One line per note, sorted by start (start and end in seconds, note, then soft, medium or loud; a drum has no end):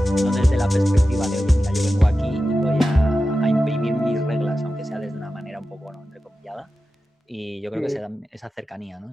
0.00 1.97 G2 medium
0.00 1.96 G3 medium
0.00 1.96 D4 medium
0.00 1.97 B4 medium
0.06 shaker soft
0.18 shaker medium
0.32 shaker soft
0.43 kick medium
0.43 shaker soft
0.59 shaker soft
0.71 shaker medium
0.86 shaker soft
0.97 kick medium
0.97 shaker soft
1.12 shaker soft
1.15 shaker soft
1.17 shaker soft
1.20 shaker soft
1.23 shaker medium
1.27 shaker soft
1.30 shaker soft
1.34 shaker soft
1.38 shaker soft
1.49 kick medium
1.49 shaker soft
1.64 shaker soft
1.75 shaker medium
1.79 shaker medium
1.83 shaker soft
1.87 shaker soft
1.90 shaker soft
2.01 6.47 D3 medium
2.01 6.47 A3 medium
2.01 6.47 F4 medium
2.01 6.47 E5 medium
2.01 kick medium
2.80 snare soft
2.95 kick medium